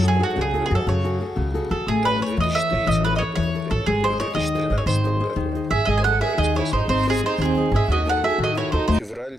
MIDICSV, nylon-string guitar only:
0, 0, Header, 1, 2, 480
1, 0, Start_track
1, 0, Tempo, 333519
1, 1256, Time_signature, 6, 3, 24, 8
1, 12936, End_track
2, 0, Start_track
2, 0, Title_t, "Nylon-string guitar"
2, 0, Program_c, 0, 24
2, 0, Note_on_c, 0, 54, 66
2, 41, Note_on_c, 0, 66, 49
2, 48, Note_on_c, 0, 68, 44
2, 50, Note_on_c, 0, 69, 56
2, 261, Note_off_c, 0, 66, 0
2, 272, Note_off_c, 0, 68, 0
2, 276, Note_off_c, 0, 69, 0
2, 278, Note_on_c, 0, 66, 47
2, 285, Note_off_c, 0, 54, 0
2, 288, Note_on_c, 0, 68, 48
2, 299, Note_on_c, 0, 69, 59
2, 514, Note_on_c, 0, 49, 72
2, 676, Note_off_c, 0, 66, 0
2, 682, Note_off_c, 0, 68, 0
2, 685, Note_off_c, 0, 69, 0
2, 766, Note_on_c, 0, 66, 45
2, 772, Note_on_c, 0, 68, 45
2, 778, Note_on_c, 0, 69, 53
2, 990, Note_off_c, 0, 66, 0
2, 995, Note_off_c, 0, 49, 0
2, 997, Note_off_c, 0, 69, 0
2, 1002, Note_off_c, 0, 68, 0
2, 1007, Note_on_c, 0, 66, 49
2, 1013, Note_on_c, 0, 69, 46
2, 1024, Note_on_c, 0, 68, 46
2, 1250, Note_on_c, 0, 49, 73
2, 1401, Note_off_c, 0, 66, 0
2, 1406, Note_off_c, 0, 69, 0
2, 1409, Note_off_c, 0, 68, 0
2, 1505, Note_on_c, 0, 66, 47
2, 1510, Note_on_c, 0, 69, 46
2, 1515, Note_on_c, 0, 68, 45
2, 1720, Note_off_c, 0, 66, 0
2, 1723, Note_off_c, 0, 49, 0
2, 1726, Note_off_c, 0, 68, 0
2, 1737, Note_on_c, 0, 66, 47
2, 1740, Note_off_c, 0, 69, 0
2, 1743, Note_on_c, 0, 68, 43
2, 1757, Note_on_c, 0, 69, 50
2, 1957, Note_on_c, 0, 49, 55
2, 2128, Note_off_c, 0, 66, 0
2, 2132, Note_off_c, 0, 68, 0
2, 2140, Note_off_c, 0, 69, 0
2, 2215, Note_on_c, 0, 66, 38
2, 2223, Note_on_c, 0, 69, 52
2, 2228, Note_on_c, 0, 68, 38
2, 2438, Note_off_c, 0, 49, 0
2, 2446, Note_off_c, 0, 68, 0
2, 2449, Note_off_c, 0, 66, 0
2, 2452, Note_off_c, 0, 69, 0
2, 2464, Note_on_c, 0, 68, 44
2, 2465, Note_on_c, 0, 66, 46
2, 2472, Note_on_c, 0, 69, 47
2, 2651, Note_off_c, 0, 68, 0
2, 2652, Note_off_c, 0, 66, 0
2, 2654, Note_off_c, 0, 69, 0
2, 2711, Note_on_c, 0, 57, 65
2, 2945, Note_on_c, 0, 69, 50
2, 2952, Note_on_c, 0, 71, 41
2, 2964, Note_on_c, 0, 73, 48
2, 3161, Note_off_c, 0, 69, 0
2, 3170, Note_off_c, 0, 71, 0
2, 3178, Note_off_c, 0, 57, 0
2, 3178, Note_on_c, 0, 69, 42
2, 3179, Note_off_c, 0, 73, 0
2, 3188, Note_on_c, 0, 71, 39
2, 3196, Note_on_c, 0, 73, 51
2, 3417, Note_on_c, 0, 52, 69
2, 3571, Note_off_c, 0, 69, 0
2, 3576, Note_off_c, 0, 71, 0
2, 3581, Note_off_c, 0, 73, 0
2, 3661, Note_on_c, 0, 69, 49
2, 3674, Note_on_c, 0, 71, 44
2, 3681, Note_on_c, 0, 73, 50
2, 3883, Note_off_c, 0, 69, 0
2, 3887, Note_off_c, 0, 71, 0
2, 3890, Note_off_c, 0, 52, 0
2, 3891, Note_off_c, 0, 73, 0
2, 3899, Note_on_c, 0, 69, 46
2, 3908, Note_on_c, 0, 73, 50
2, 3909, Note_on_c, 0, 71, 41
2, 4118, Note_on_c, 0, 52, 71
2, 4291, Note_off_c, 0, 69, 0
2, 4294, Note_off_c, 0, 71, 0
2, 4296, Note_off_c, 0, 73, 0
2, 4382, Note_on_c, 0, 69, 41
2, 4397, Note_on_c, 0, 71, 43
2, 4404, Note_on_c, 0, 73, 54
2, 4600, Note_off_c, 0, 52, 0
2, 4600, Note_off_c, 0, 69, 0
2, 4617, Note_on_c, 0, 69, 48
2, 4619, Note_off_c, 0, 71, 0
2, 4619, Note_off_c, 0, 73, 0
2, 4634, Note_on_c, 0, 71, 45
2, 4640, Note_on_c, 0, 73, 53
2, 4836, Note_on_c, 0, 52, 57
2, 5008, Note_off_c, 0, 69, 0
2, 5020, Note_off_c, 0, 71, 0
2, 5020, Note_off_c, 0, 73, 0
2, 5102, Note_on_c, 0, 69, 45
2, 5114, Note_on_c, 0, 71, 40
2, 5117, Note_on_c, 0, 73, 48
2, 5305, Note_off_c, 0, 69, 0
2, 5309, Note_off_c, 0, 71, 0
2, 5316, Note_off_c, 0, 52, 0
2, 5321, Note_on_c, 0, 69, 51
2, 5324, Note_off_c, 0, 73, 0
2, 5329, Note_on_c, 0, 71, 38
2, 5341, Note_on_c, 0, 73, 53
2, 5517, Note_off_c, 0, 69, 0
2, 5519, Note_off_c, 0, 71, 0
2, 5528, Note_off_c, 0, 73, 0
2, 5570, Note_on_c, 0, 56, 66
2, 5802, Note_on_c, 0, 68, 52
2, 5807, Note_on_c, 0, 72, 45
2, 5816, Note_on_c, 0, 75, 56
2, 6030, Note_off_c, 0, 68, 0
2, 6036, Note_off_c, 0, 72, 0
2, 6041, Note_off_c, 0, 56, 0
2, 6041, Note_off_c, 0, 75, 0
2, 6047, Note_on_c, 0, 68, 55
2, 6053, Note_on_c, 0, 72, 47
2, 6061, Note_on_c, 0, 75, 50
2, 6248, Note_on_c, 0, 51, 62
2, 6439, Note_off_c, 0, 68, 0
2, 6442, Note_off_c, 0, 72, 0
2, 6445, Note_off_c, 0, 75, 0
2, 6546, Note_on_c, 0, 68, 41
2, 6547, Note_on_c, 0, 72, 44
2, 6550, Note_on_c, 0, 75, 59
2, 6739, Note_off_c, 0, 51, 0
2, 6743, Note_off_c, 0, 68, 0
2, 6753, Note_off_c, 0, 75, 0
2, 6755, Note_off_c, 0, 72, 0
2, 6760, Note_on_c, 0, 68, 43
2, 6772, Note_on_c, 0, 72, 38
2, 6773, Note_on_c, 0, 75, 54
2, 7020, Note_on_c, 0, 51, 64
2, 7155, Note_off_c, 0, 68, 0
2, 7162, Note_off_c, 0, 75, 0
2, 7163, Note_off_c, 0, 72, 0
2, 7256, Note_on_c, 0, 68, 46
2, 7271, Note_on_c, 0, 75, 51
2, 7272, Note_on_c, 0, 72, 41
2, 7470, Note_off_c, 0, 68, 0
2, 7473, Note_off_c, 0, 72, 0
2, 7475, Note_off_c, 0, 75, 0
2, 7486, Note_on_c, 0, 68, 50
2, 7488, Note_off_c, 0, 51, 0
2, 7492, Note_on_c, 0, 72, 47
2, 7493, Note_on_c, 0, 75, 59
2, 7712, Note_on_c, 0, 51, 68
2, 7883, Note_off_c, 0, 68, 0
2, 7885, Note_off_c, 0, 72, 0
2, 7887, Note_off_c, 0, 75, 0
2, 7987, Note_on_c, 0, 68, 41
2, 7991, Note_on_c, 0, 72, 42
2, 8001, Note_on_c, 0, 75, 46
2, 8190, Note_off_c, 0, 68, 0
2, 8193, Note_off_c, 0, 72, 0
2, 8198, Note_off_c, 0, 51, 0
2, 8198, Note_off_c, 0, 75, 0
2, 8208, Note_on_c, 0, 68, 47
2, 8211, Note_on_c, 0, 72, 35
2, 8216, Note_on_c, 0, 75, 49
2, 8459, Note_on_c, 0, 56, 63
2, 8607, Note_off_c, 0, 68, 0
2, 8609, Note_off_c, 0, 72, 0
2, 8612, Note_off_c, 0, 75, 0
2, 8700, Note_on_c, 0, 68, 50
2, 8706, Note_on_c, 0, 72, 43
2, 8714, Note_on_c, 0, 75, 51
2, 8913, Note_off_c, 0, 68, 0
2, 8917, Note_off_c, 0, 72, 0
2, 8929, Note_on_c, 0, 68, 48
2, 8932, Note_off_c, 0, 75, 0
2, 8935, Note_off_c, 0, 56, 0
2, 8937, Note_on_c, 0, 72, 41
2, 8949, Note_on_c, 0, 75, 51
2, 9175, Note_on_c, 0, 51, 72
2, 9330, Note_off_c, 0, 68, 0
2, 9332, Note_off_c, 0, 72, 0
2, 9341, Note_off_c, 0, 75, 0
2, 9421, Note_on_c, 0, 68, 46
2, 9428, Note_on_c, 0, 72, 46
2, 9431, Note_on_c, 0, 75, 53
2, 9653, Note_off_c, 0, 68, 0
2, 9654, Note_off_c, 0, 51, 0
2, 9662, Note_off_c, 0, 72, 0
2, 9665, Note_off_c, 0, 75, 0
2, 9671, Note_on_c, 0, 68, 41
2, 9678, Note_on_c, 0, 72, 40
2, 9686, Note_on_c, 0, 75, 51
2, 9919, Note_on_c, 0, 60, 67
2, 10061, Note_off_c, 0, 68, 0
2, 10066, Note_off_c, 0, 72, 0
2, 10068, Note_off_c, 0, 75, 0
2, 10177, Note_on_c, 0, 68, 49
2, 10180, Note_on_c, 0, 72, 44
2, 10182, Note_on_c, 0, 75, 55
2, 10385, Note_off_c, 0, 60, 0
2, 10393, Note_off_c, 0, 68, 0
2, 10396, Note_off_c, 0, 72, 0
2, 10396, Note_off_c, 0, 75, 0
2, 10409, Note_on_c, 0, 68, 45
2, 10415, Note_on_c, 0, 72, 43
2, 10417, Note_on_c, 0, 75, 50
2, 10643, Note_on_c, 0, 51, 60
2, 10793, Note_off_c, 0, 68, 0
2, 10795, Note_off_c, 0, 72, 0
2, 10795, Note_off_c, 0, 75, 0
2, 10896, Note_on_c, 0, 68, 44
2, 10902, Note_on_c, 0, 72, 41
2, 10903, Note_on_c, 0, 75, 50
2, 11107, Note_off_c, 0, 51, 0
2, 11124, Note_off_c, 0, 68, 0
2, 11127, Note_off_c, 0, 72, 0
2, 11132, Note_off_c, 0, 75, 0
2, 11138, Note_on_c, 0, 68, 47
2, 11148, Note_on_c, 0, 72, 45
2, 11149, Note_on_c, 0, 75, 54
2, 11316, Note_off_c, 0, 68, 0
2, 11318, Note_off_c, 0, 72, 0
2, 11321, Note_off_c, 0, 75, 0
2, 11362, Note_on_c, 0, 51, 60
2, 11601, Note_on_c, 0, 63, 51
2, 11615, Note_on_c, 0, 66, 42
2, 11622, Note_on_c, 0, 69, 57
2, 11823, Note_off_c, 0, 63, 0
2, 11825, Note_off_c, 0, 51, 0
2, 11833, Note_off_c, 0, 69, 0
2, 11838, Note_off_c, 0, 66, 0
2, 11840, Note_on_c, 0, 63, 53
2, 11853, Note_on_c, 0, 69, 55
2, 11854, Note_on_c, 0, 66, 42
2, 12070, Note_on_c, 0, 51, 71
2, 12227, Note_off_c, 0, 63, 0
2, 12233, Note_off_c, 0, 69, 0
2, 12236, Note_off_c, 0, 66, 0
2, 12337, Note_on_c, 0, 63, 44
2, 12347, Note_on_c, 0, 66, 44
2, 12359, Note_on_c, 0, 69, 47
2, 12535, Note_off_c, 0, 63, 0
2, 12542, Note_off_c, 0, 51, 0
2, 12553, Note_on_c, 0, 63, 49
2, 12556, Note_off_c, 0, 69, 0
2, 12557, Note_off_c, 0, 66, 0
2, 12572, Note_on_c, 0, 66, 40
2, 12576, Note_on_c, 0, 69, 53
2, 12779, Note_on_c, 0, 57, 65
2, 12936, Note_off_c, 0, 57, 0
2, 12936, Note_off_c, 0, 63, 0
2, 12936, Note_off_c, 0, 66, 0
2, 12936, Note_off_c, 0, 69, 0
2, 12936, End_track
0, 0, End_of_file